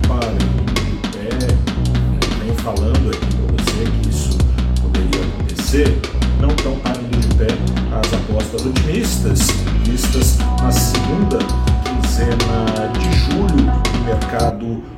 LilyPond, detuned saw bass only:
\new Staff \with { instrumentName = "Detuned saw bass" } { \clef bass \time 4/4 \key b \minor \tempo 4 = 165 r8. b,,4 fis,,8. r4 b,,8~ | b,,16 r8 b,,4 fis,,8. r4 d,8 | r8. b,,4 fis,,8. a,,8. d,16 b,,8 | b,,4.~ b,,16 fis,,8. r4 b,,8 |
r8. b,,4 fis,,8. r4 b,,8~ | b,,16 r8 b,,4 fis,,8. r4 d,8 | r8. b,,4 fis,,8. a,,8 fis,,8 b,,8 | b,,4.~ b,,16 fis,,8. r4 b,,8 |
r8. b,,4 fis,,8. r4 b,,8~ | b,,16 r8 b,,4 fis,,8. r4 d,8 | }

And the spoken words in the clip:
parando de pé. Venho falando aqui para você que isso poderia acontecer, não estão parando de pé as apostas otimistas vistas na segunda quinzena de julho no mercado